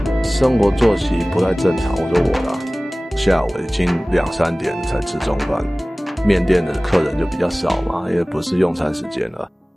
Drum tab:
HH |x-----------x-----------x-----------x-----------x-----------x-----------x-----------x-----------|x-----------o-----------x-----------x-----x-----x--x--x--x--x---x---x---x-----------x-----------|x-----------x-----------x-----------x-----------x-----------------------x-----------x-----------|x-----------x-----------x-----------x-----------x-----------------------x-----------x-----------|
CP |------------------------------------------------x-----------------------------------------------|------------------------------------x-----------x-----------------------------------------------|------------------------------------------------x-----------------------------------------------|------------------------------------x-----------x-----------------------------------------x-----|
SD |------------------------------------------------------------------------------------------------|------------------------------------------------------------------------------------------------|------------------------------------------------------------------------------------------------|------------------------------------------------------------------------------------------------|
BD |o-----------o-----------------------o-----o-----------------o-----------------------------------|------------o-----------------------o-----o-----------------------------------------------------|o-----------o-----------------------o-----------------------o-----------------------------------|------------o-----------------------o-----o-----------------o-----------------------------------|

HH |x-----------x-----------x-----------x-----------x-----------------------x-----------x-----------|------------------------------------------------------------------------------------------------|
CP |------------------------------------------------x-----------------------------------------------|------------------------------------------------------------------------------------------------|
SD |------------------------------------------------------------------------------------------------|o-----------------------------------------------------------------------------------------------|
BD |o-----------o-----------------------o-----------------------o-----------------------------------|o-----------------------------------------------------------------------------------------------|